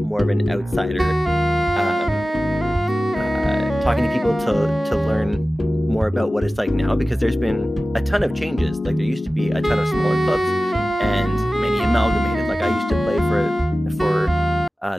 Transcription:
0.18 upright bass G#2, tine electric piano G#3 C#4 F4 F#4 G#4
0.46 upright bass A#1
0.72 upright bass C#2, tine electric piano G#3 C#4 F4 F#4 A#4
0.99 upright bass D#2, tenor saxophone F#4
1.26 upright bass D#2, tine electric piano F#3 G#3 C#4 F4 A#4, tenor saxophone F4
1.67 upright bass F#2
1.79 tine electric piano G#3 C#4 F4 F#4 C#5
2.07 upright bass G#2, tenor saxophone D#4
2.22 muted upright bass stroke
2.34 upright bass G#1, tine electric piano B3 C#4 D#4 F#4 A#4
2.61 tenor saxophone F4
2.75 upright bass G#2
2.88 tine electric piano B3 C#4 D#4 F#4 A#4, tenor saxophone F#4
3.14 upright bass C#2, tine electric piano G#3 B3 D#4 F4 A#4, tenor saxophone D#4
3.43 upright bass C#2
3.69 tenor saxophone C#4
3.84 upright bass D2
3.96 tine electric piano G#3 B3 D#4 F4 B4, tenor saxophone D#4
4.23 upright bass D#2, tine electric piano G#3 C#4 F4 F#4 A#4, tenor saxophone A#3
4.38 muted upright bass stroke
4.51 upright bass D#2, tenor saxophone C#4
4.92 upright bass D#2
5.05 tine electric piano G#3 C#4 F4 F#4 A#4
5.33 upright bass D#2
5.59 upright bass D#2, tine electric piano G#3 C#4 F4 F#4 A#4
6.01 upright bass F#2
6.13 tine electric piano G#3 C#4 F4 F#4 G#4
6.41 upright bass G#2
6.55 muted upright bass stroke
6.67 upright bass G#1, tine electric piano B3 C#4 D#4 F#4 A#4
7.09 upright bass C2
7.21 tine electric piano B3 C#4 D#4 F#4 A#4
7.48 upright bass C#2, tine electric piano G#3 B3 D#4 F4 A#4
7.76 upright bass C#2
8.18 upright bass C#2
8.30 tine electric piano G#3 B3 D#4 F4 A#4
8.57 upright bass D#2, tine electric piano F#3 A#3 C#4 F4 G#4
8.72 muted upright bass stroke
8.85 upright bass D#2
9.26 upright bass D#2
9.38 tine electric piano F#3 A#3 C#4 F4 G#4
9.64 upright bass D#2, tenor saxophone G#4
9.92 upright bass D#2, tine electric piano F#3 A#3 C#4 G#4 F5, tenor saxophone F#4
10.34 upright bass F#2
10.47 tine electric piano F#3 A#3 C#4 F4 A#4
10.73 upright bass G#2, tenor saxophone F4
10.89 muted upright bass stroke
11.01 upright bass G#1, tine electric piano A#3 B3 C#4 D#4 F#4
11.26 tenor saxophone F#4
11.43 upright bass B1
11.52 tine electric piano A#3 B3 C#4 D#4 F#4, tenor saxophone G#4
11.80 upright bass C#2, tine electric piano G#3 A#3 B3 D#4 F4, tenor saxophone F4
12.10 upright bass C#2
12.35 tenor saxophone D#4
12.51 upright bass F2
12.62 tine electric piano G#3 A#3 B3 D#4 F4, tenor saxophone F4
12.90 upright bass D#2, tine electric piano F#3 G#3 A#3 C#4 F4, tenor saxophone C#4
13.05 muted upright bass stroke
13.17 upright bass D#2, tenor saxophone F4
13.59 upright bass D#2
13.72 tine electric piano F#3 G#3 A#3 C#4 D#4
13.99 upright bass D#2, tenor saxophone F#4
14.26 upright bass D#2, tine electric piano F#3 G#3 A#3 C#4 F4, tenor saxophone F4

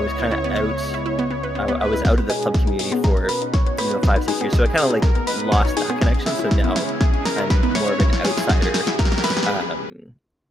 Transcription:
Already playing: analog synth bass C#2, analog synth pad C#3 G#3 B3 E4 D#5, supersaw synth C#5
0.19 synth arpeggio sound E4
0.31 synth arpeggio sound E4
0.44 synth arpeggio sound B3
0.56 synth arpeggio sound E5
0.94 synth arpeggio sound E4
1.06 synth arpeggio sound E4
1.19 synth arpeggio sound B3
1.31 synth arpeggio sound B3
1.43 synth arpeggio sound B4
1.55 synth arpeggio sound B3
1.68 synth arpeggio sound B3
1.80 supersaw synth B4
1.93 synth arpeggio sound E4
2.05 analog synth pad B2 B3 C#4 D#4 F#4, synth arpeggio sound D#4, kick, snare, closed hi-hat, riser
2.18 synth arpeggio sound B3, cross-stick, closed hi-hat
2.30 supersaw synth G#4, synth arpeggio sound D#5, synth pluck G#5, open hi-hat
2.43 closed hi-hat
2.54 kick, snare, closed hi-hat
2.67 synth arpeggio sound D#4, closed hi-hat
2.79 synth arpeggio sound D#4, open hi-hat
2.92 synth arpeggio sound B3, closed hi-hat
3.04 supersaw synth A#4, synth arpeggio sound D#5, synth pluck A#5, kick, snare, closed hi-hat
3.17 closed hi-hat
3.29 supersaw synth B4, synth pluck B5, open hi-hat
3.42 synth arpeggio sound D#4, closed hi-hat
3.53 synth arpeggio sound D#4, supersaw synth C#5, synth pluck C#6, kick, snare, closed hi-hat
3.66 synth arpeggio sound B3, closed hi-hat
3.78 supersaw synth B4, synth arpeggio sound D#5, synth pluck B5, cross-stick, open hi-hat
3.91 closed hi-hat
4.03 kick, snare, closed hi-hat
4.16 synth arpeggio sound D#4, cross-stick, closed hi-hat
4.28 synth arpeggio sound D#4, supersaw synth G#4, synth pluck G#5, cross-stick, open hi-hat
4.41 synth arpeggio sound B3, closed hi-hat
4.53 synth arpeggio sound D#5, kick, snare, closed hi-hat
4.66 closed hi-hat
4.78 open hi-hat
4.90 synth arpeggio sound D#4, closed hi-hat
5.02 synth arpeggio sound D#4, supersaw synth A#4, synth pluck A#5, kick, snare, closed hi-hat
5.15 synth arpeggio sound B3, closed hi-hat
5.27 supersaw synth B4, synth arpeggio sound D#5, synth pluck B5, open hi-hat
5.40 closed hi-hat
5.52 supersaw synth C#5, synth pluck C#6, kick, snare, closed hi-hat
5.65 synth arpeggio sound D#4, closed hi-hat
5.76 synth arpeggio sound D#4, supersaw synth G#4, synth pluck G#5, open hi-hat
5.90 synth arpeggio sound B3, cross-stick
6.01 analog synth pad C#3 G#3 C#4 E4, synth arpeggio sound E5, kick, snare, closed hi-hat
6.14 closed hi-hat
6.26 supersaw synth E4, synth pluck E5, snare, open hi-hat
6.39 synth arpeggio sound E4, closed hi-hat
6.51 synth arpeggio sound E4, kick, snare, closed hi-hat
6.64 synth arpeggio sound B3, closed hi-hat
6.76 synth arpeggio sound E5, snare, open hi-hat
6.89 closed hi-hat
7.00 supersaw synth G#4, synth arpeggio sound E5, synth pluck G#5, kick, snare, closed hi-hat
7.14 closed hi-hat
7.25 supersaw synth A#4, synth pluck A#5, snare, open hi-hat
7.38 synth arpeggio sound E4, closed hi-hat
7.50 synth arpeggio sound E4, supersaw synth B4, synth pluck B5, kick, snare, closed hi-hat
7.63 synth arpeggio sound B3, closed hi-hat
7.75 supersaw synth C#5, synth arpeggio sound E5, synth pluck C#6, snare, open hi-hat
7.88 closed hi-hat
8.00 synth arpeggio sound E5, kick, snare, closed hi-hat
8.13 snare, closed hi-hat
8.24 supersaw synth G#4, synth pluck G#5, snare, open hi-hat
8.38 synth arpeggio sound E4, snare
8.49 synth arpeggio sound E5, kick, snare, closed hi-hat
8.62 snare, closed hi-hat
8.74 snare, open hi-hat
8.87 synth arpeggio sound E4, snare
8.99 supersaw synth A#4, synth arpeggio sound E5, synth pluck A#5, kick, snare, closed hi-hat
9.05 snare
9.12 snare, closed hi-hat
9.18 snare
9.24 supersaw synth B4, synth arpeggio sound E5, synth pluck B5, snare, open hi-hat
9.30 snare
9.37 snare, closed hi-hat
9.43 snare

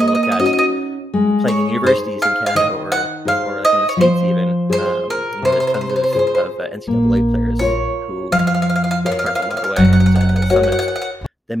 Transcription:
Already playing: nylon-string guitar A#3
0.00 mandolin D#5
0.08 mandolin D#5
0.15 mandolin D#5
0.23 mandolin D#5
0.32 mandolin D#5
0.39 nylon-string guitar C#4 D#4 F#4, mandolin D#5
0.46 mandolin D#5
0.53 mandolin D#5
0.59 mandolin D#5
1.14 nylon-string guitar G#3
1.48 mandolin C#5
1.84 nylon-string guitar D#4 G#4 C5, mandolin C5
2.22 mandolin F5
2.46 mandolin F5
2.55 nylon-string guitar D#3, mandolin D#5
2.92 mandolin F#5
3.25 nylon-string guitar D#4 G#4 C5, mandolin F5
3.65 mandolin D#5
3.89 mandolin C#5
3.97 nylon-string guitar F3
4.01 mandolin C5
4.69 nylon-string guitar F4 G#4 C5, mandolin C5
5.10 mandolin A#4
5.42 nylon-string guitar C3, mandolin C5
5.52 mandolin C5
5.60 mandolin C5
5.67 mandolin C5
5.74 mandolin C5
5.81 mandolin C5
5.90 mandolin C5
5.96 mandolin C5
6.04 mandolin C5
6.13 nylon-string guitar F4 G#4 C5, mandolin C5
6.19 mandolin C5
6.27 mandolin C5
6.35 mandolin C5
6.87 upright bass A#1, nylon-string guitar A#3
7.59 nylon-string guitar F4 A#4 C#5, mandolin C#5
8.32 upright bass F2, nylon-string guitar F3, mandolin F5
8.39 mandolin F5
8.47 mandolin F5
8.55 mandolin F5
8.62 mandolin F5
8.70 mandolin F5
8.76 mandolin F5
8.84 mandolin F5
8.91 mandolin F5
9.04 nylon-string guitar F4 A#4 C#5, mandolin F5
9.12 mandolin F5
9.19 mandolin F5
9.26 mandolin F5
9.35 mandolin F5
9.42 mandolin F5
9.51 mandolin F5
9.57 mandolin F5
9.64 mandolin F5
9.76 upright bass F#1, nylon-string guitar F#3, mandolin F#5
9.85 mandolin F#5
9.93 mandolin F#5
10.00 mandolin F#5
10.06 mandolin F#5
10.16 mandolin F#5
10.21 mandolin F#5
10.29 mandolin F#5
10.36 mandolin F#5
10.42 mandolin F#5
10.50 nylon-string guitar F#4 A#4 C#5, mandolin F#5
10.56 mandolin F#5
10.63 mandolin F#5
10.72 mandolin F#5
10.79 mandolin F#5
10.88 mandolin F#5
10.96 mandolin F#5
11.02 mandolin F#5
11.21 upright bass C#2

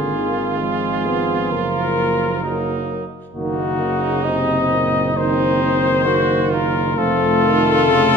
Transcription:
Already playing: tuba G#1, trombone D3, french horn A#3, trumpet F4 G#4
0.14 trombone D#3
0.60 trombone F3, french horn G#3, trumpet G#4
1.06 french horn B3
1.51 tuba F#1, french horn A#3, trumpet A#4
1.97 french horn A#3
2.43 trombone F#3, trumpet D#4
3.33 tuba F#1, trombone D#3, french horn A#3, trumpet D#4 F#4
3.80 trombone C#3
4.24 trombone C3, french horn C4, trumpet D#5
4.72 trombone A#2
5.15 trombone D#3, french horn C4, trumpet D#4 C5
5.62 trombone D#3
6.04 french horn A#3, trumpet F#4
6.50 trumpet F4 A#4
6.97 tuba F1, trombone F3, french horn A3, trumpet F4 A4
7.44 trombone D#3
7.89 trombone C#3

